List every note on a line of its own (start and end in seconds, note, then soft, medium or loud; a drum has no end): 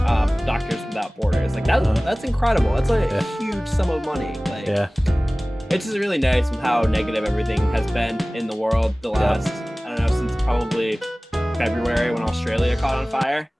0.07 0.35 G1 medium
0.07 0.87 D3 medium
0.07 0.87 F3 medium
0.07 0.87 G3 medium
0.07 0.88 A#3 medium
0.07 0.30 D4 loud
0.07 0.17 E4 medium
0.07 kick loud
0.07 closed hi-hat medium
0.16 0.91 F4 medium
0.28 0.40 E4 loud
0.28 closed hi-hat medium
0.38 0.57 F1 medium
0.38 1.01 F4 loud
0.38 closed hi-hat medium
0.60 closed hi-hat medium
0.71 snare loud
0.71 closed hi-hat medium
0.92 snare soft
0.92 closed hi-hat medium
1.02 closed hi-hat medium
1.22 kick medium
1.22 closed hi-hat soft
1.32 1.77 C2 loud
1.32 1.59 C3 medium
1.32 1.60 E3 medium
1.32 1.60 G3 medium
1.32 1.60 A#3 medium
1.32 1.60 E4 loud
1.32 kick medium
1.32 closed hi-hat medium
1.54 closed hi-hat soft
1.63 2.22 C3 medium
1.63 2.22 E3 medium
1.63 2.22 G3 medium
1.63 2.23 A#3 medium
1.63 2.23 E4 medium
1.63 kick medium
1.63 closed hi-hat medium
1.84 1.93 A#1 medium
1.84 kick medium
1.84 closed hi-hat soft
1.96 snare medium
1.96 closed hi-hat medium
2.16 closed hi-hat medium
2.27 2.54 F#1 medium
2.27 closed hi-hat medium
2.46 closed hi-hat medium
2.57 3.02 F1 loud
2.57 3.37 D3 medium
2.57 3.37 F3 medium
2.57 3.37 A3 medium
2.57 3.37 C4 medium
2.57 3.37 F4 medium
2.57 2.92 G4 loud
2.57 kick loud
2.57 closed hi-hat medium
2.78 closed hi-hat medium
2.89 3.55 A4 loud
2.89 closed hi-hat medium
3.10 closed hi-hat soft
3.21 snare loud
3.21 closed hi-hat medium
3.40 closed hi-hat medium
3.52 3.79 A1 medium
3.52 3.86 D4 medium
3.52 closed hi-hat medium
3.72 kick loud
3.72 closed hi-hat soft
3.83 4.06 F4 medium
3.83 snare soft
3.83 closed hi-hat medium
4.04 4.16 D4 medium
4.04 closed hi-hat soft
4.13 4.41 G1 medium
4.13 4.72 D3 medium
4.13 4.72 F3 medium
4.13 4.72 A3 medium
4.13 4.73 C4 medium
4.13 4.77 C4 medium
4.13 4.23 F#4 medium
4.13 closed hi-hat medium
4.21 4.76 G4 medium
4.35 closed hi-hat soft
4.46 snare medium
4.46 closed hi-hat medium
4.66 closed hi-hat soft
4.76 closed hi-hat medium
4.96 5.07 F#1 medium
4.96 kick medium
4.96 closed hi-hat medium
5.06 5.34 F1 medium
5.06 5.86 D#3 medium
5.06 5.86 F3 medium
5.06 5.87 A3 medium
5.06 5.87 C4 medium
5.06 5.87 F4 medium
5.06 kick loud
5.06 closed hi-hat medium
5.28 closed hi-hat medium
5.39 5.56 G1 medium
5.39 closed hi-hat medium
5.60 closed hi-hat soft
5.71 snare loud
5.71 closed hi-hat medium
5.91 snare soft
5.91 closed hi-hat medium
6.02 closed hi-hat medium
6.22 kick medium
6.22 closed hi-hat medium
6.33 6.66 D4 medium
6.33 kick loud
6.33 closed hi-hat medium
6.53 closed hi-hat soft
6.63 7.22 D#3 medium
6.63 7.22 F3 medium
6.63 7.22 A3 medium
6.63 7.23 C4 medium
6.63 7.28 D#4 medium
6.63 7.23 F4 medium
6.63 closed hi-hat medium
6.83 6.93 F1 loud
6.83 kick medium
6.83 closed hi-hat soft
6.95 snare loud
6.95 closed hi-hat medium
7.16 closed hi-hat medium
7.26 7.53 B1 medium
7.26 7.59 F4 medium
7.26 closed hi-hat medium
7.46 closed hi-hat medium
7.57 8.01 A#1 medium
7.57 7.66 C#3 medium
7.57 8.37 F3 medium
7.57 8.37 G3 medium
7.57 8.37 A#3 medium
7.57 8.37 F4 medium
7.57 7.81 A4 loud
7.57 kick loud
7.57 closed hi-hat medium
7.63 8.40 D3 medium
7.77 7.91 G4 loud
7.77 closed hi-hat medium
7.88 8.52 F4 medium
7.88 closed hi-hat medium
8.09 closed hi-hat soft
8.20 snare loud
8.20 closed hi-hat medium
8.40 closed hi-hat medium
8.51 closed hi-hat medium
8.71 8.82 D2 medium
8.71 kick loud
8.71 closed hi-hat medium
8.83 snare soft
8.83 closed hi-hat medium
9.04 closed hi-hat soft
9.13 9.40 C2 medium
9.13 9.72 D3 medium
9.13 9.72 F3 medium
9.13 9.73 G3 medium
9.13 9.73 A#3 medium
9.13 9.73 F4 loud
9.13 closed hi-hat medium
9.35 closed hi-hat medium
9.45 9.90 E4 medium
9.45 snare loud
9.45 closed hi-hat loud
9.67 closed hi-hat medium
9.77 closed hi-hat medium
9.88 10.11 D4 medium
9.97 10.07 C2 medium
9.97 kick medium
9.97 closed hi-hat medium
10.08 10.34 B1 loud
10.08 10.87 D3 medium
10.08 10.87 F#3 medium
10.08 10.87 A3 medium
10.08 10.88 B3 medium
10.08 10.88 F#4 medium
10.08 10.49 F#4 loud
10.08 closed hi-hat medium
10.29 closed hi-hat medium
10.38 10.56 A1 medium
10.38 closed hi-hat medium
10.50 10.79 A4 medium
10.61 closed hi-hat medium
10.71 snare loud
10.71 closed hi-hat medium
10.92 snare soft
10.92 closed hi-hat medium
11.02 11.16 B4 medium
11.02 closed hi-hat medium
11.23 closed hi-hat soft
11.33 11.77 E2 loud
11.33 11.60 D3 medium
11.33 11.60 E3 medium
11.33 11.60 G#3 medium
11.33 11.61 B3 medium
11.33 11.61 E4 medium
11.33 11.56 G#4 loud
11.33 closed hi-hat medium
11.55 11.76 E4 medium
11.55 closed hi-hat soft
11.64 12.23 D3 medium
11.64 12.23 E3 medium
11.64 12.23 G#3 medium
11.64 12.23 B3 medium
11.64 12.24 E4 medium
11.64 closed hi-hat medium
11.75 11.97 F4 medium
11.85 11.94 E2 medium
11.85 closed hi-hat medium
11.95 12.22 E3 medium
11.95 12.18 D4 medium
11.95 snare medium
11.95 closed hi-hat medium
12.17 12.58 B3 medium
12.17 closed hi-hat medium
12.27 12.53 E2 medium
12.27 closed hi-hat medium
12.47 closed hi-hat medium
12.58 13.02 A1 medium
12.58 12.97 C3 medium
12.58 12.98 G3 medium
12.58 12.98 A3 medium
12.58 12.89 A3 medium
12.58 12.98 B3 medium
12.58 12.98 E4 medium
12.58 kick loud
12.58 closed hi-hat medium
12.58 crash medium
12.79 closed hi-hat medium
12.89 13.23 A3 medium
12.89 closed hi-hat medium
13.11 closed hi-hat soft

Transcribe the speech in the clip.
uh, Doctors Without Borders. Like that uh-huh. that's incredible. That's a yeah. huge sum of money. Like yeah it's just really nice with how negative everything has been in the world the last. I don't know since probably February when Australia caught on fire.